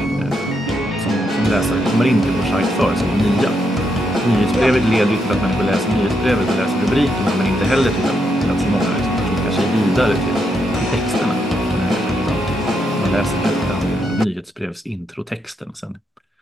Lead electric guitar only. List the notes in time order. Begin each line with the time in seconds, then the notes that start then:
Already playing: C#6
0.33 C#6
0.51 A#5
0.72 C#6
0.91 A#5
1.11 G#5
1.30 F#5
14.03 F#5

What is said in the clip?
eh, som, som läsare kommer in till vår sajt för, som är nya. Nyhetsbrevet ja. leder ju till att människor läser nyhetsbrevet och läser rubrikerna, men inte heller till att, till att så många liksom klickar sig vidare till, till texterna. Eh, utan man läser det, den liksom, nyhetsbrevs introtexten, sen